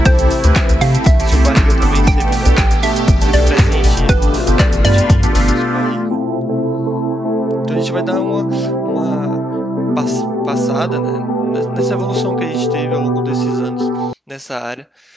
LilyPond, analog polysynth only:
\new Staff \with { instrumentName = "Analog polysynth" } { \time 4/4 \key c \major \tempo 4 = 119 <c' e' g' a'>8 r16 <c' e' g' b'>8 r16 <c' e' g' a'>8 r16 <c' e' g' a'>16 <c' e' g' a'>4 <b d' g' a'>8~ | <b d' g' a'>8 r16 <b d' g' a'>8 r16 <b d' g' a'>8 r16 <b d' g' a'>16 <b d' g' a'>4 r8 | <b d' g' a'>8 r16 <b d' g' a'>8 r16 <b d' g' b'>8 r16 <b d' g' a'>16 <b d' g' a'>4 r8 | <c' e' a'>8 r16 <c' e' a'>8 r16 <c' e' a'>8 r16 <c' e' a'>8. r16 <c' e' a'>8 r16 |
<c' e' a'>8 r16 <c' e' g'>8 r16 <c' e' a'>8 r16 <c' e' a'>8. r16 <c' e' a'>16 <b g' a'>8~ | <b g' a'>8 r16 <b g' b'>8 r16 <b g' b'>8 r16 <b g' a'>8. r16 <b g' b'>8 r16 | <b g' a'>8 r16 <b g' a'>8 r16 <b g' b'>8 r16 <b g' a'>8. r16 <b g' a'>8 r16 | }